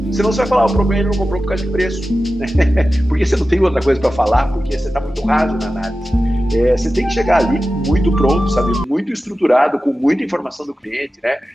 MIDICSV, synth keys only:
0, 0, Header, 1, 2, 480
1, 0, Start_track
1, 0, Tempo, 447761
1, 812, Time_signature, 4, 2, 24, 8
1, 9479, End_track
2, 0, Start_track
2, 0, Title_t, "Synth keys"
2, 0, Program_c, 0, 88
2, 0, Control_c, 0, 64, 127
2, 0, Note_on_c, 0, 60, 54
2, 0, Note_on_c, 0, 62, 64
2, 58, Note_on_c, 0, 64, 48
2, 946, Note_off_c, 0, 62, 0
2, 1424, Note_off_c, 0, 60, 0
2, 1553, Note_off_c, 0, 64, 0
2, 2250, Note_on_c, 0, 58, 69
2, 2727, Note_on_c, 0, 62, 56
2, 2747, Control_c, 0, 64, 0
2, 2906, Control_c, 0, 64, 127
2, 2928, Note_off_c, 0, 58, 0
2, 4304, Note_off_c, 0, 62, 0
2, 4663, Control_c, 0, 64, 0
2, 4880, Control_c, 0, 64, 127
2, 5614, Note_on_c, 0, 57, 57
2, 6571, Note_on_c, 0, 58, 69
2, 6586, Control_c, 0, 64, 0
2, 6770, Note_off_c, 0, 57, 0
2, 6776, Control_c, 0, 64, 127
2, 8146, Note_off_c, 0, 58, 0
2, 8492, Note_on_c, 0, 53, 56
2, 8967, Note_on_c, 0, 55, 69
2, 9432, Note_off_c, 0, 53, 0
2, 9445, Note_on_c, 0, 53, 73
2, 9479, Note_off_c, 0, 53, 0
2, 9479, Note_off_c, 0, 55, 0
2, 9479, End_track
0, 0, End_of_file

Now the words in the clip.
Senão você vai falar, o problema é ele não comprou por causa de preço. porque você não tem outra coisa para falar, porque você está muito raso na análise. É, você tem que chegar ali muito pronto, sabe? Muito estruturado, com muita informação do cliente, né?